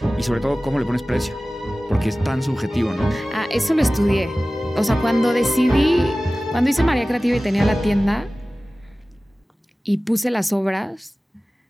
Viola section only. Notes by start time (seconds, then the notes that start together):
0.01 D#4 G#4
0.28 B3 D#4
1.10 D#4 G#4
1.65 G#3 B3
1.91 D#4 G#4
2.18 B3 D#4
2.99 D#4 G#4
3.53 G#3 B3
3.81 D#4 G4
4.08 C4 D#4
4.89 D#4 G4
5.43 G3 C4
5.70 D#4 G4
5.97 C4 D#4
6.77 D#4 G4
7.31 G3 C4
7.60 D#4 B4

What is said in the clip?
Y sobre todo, ¿cómo le pones precio? Porque es tan subjetivo, ¿no? Ah, eso lo estudié. O sea, cuando decidí, cuando hice María Creativa y tenía la tienda y puse las obras,